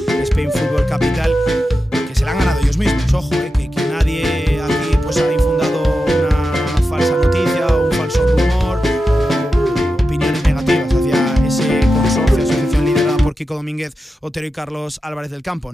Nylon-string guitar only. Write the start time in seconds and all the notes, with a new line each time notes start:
0.08 C4 F4 A4
0.55 C4 F4 A4
1.01 C4 F4 A4
1.46 C4 E4 A4
1.92 C4 E4 A4
2.38 C4 E4 A4
2.85 C4 E4 A4
3.31 D4 F4 A4
3.76 D4 F4 A4
4.23 D4 F4 A4
4.68 D4 F4 A4
5.15 D4 F4 B4
5.61 D4 F4 G#4
6.06 D4 F4 A4
6.52 D4 F4 C5
6.98 C4 F4 A4
7.45 C4 F4 A4
7.90 C4 F4 A4
8.37 C4 F4 A4
8.84 C4 E4 A4
9.29 C4 E4 A4
9.76 D4 F4 A4
10.21 D4 F4 A4
10.67 D4 F4 A4
11.12 D4 F4 A4
11.58 muted nylon-string guitar stroke
11.69 D4 F4 A4
12.03 muted nylon-string guitar stroke
12.15 D4 F4 A4
12.49 D4 F4 A4
12.95 D4 F4 A4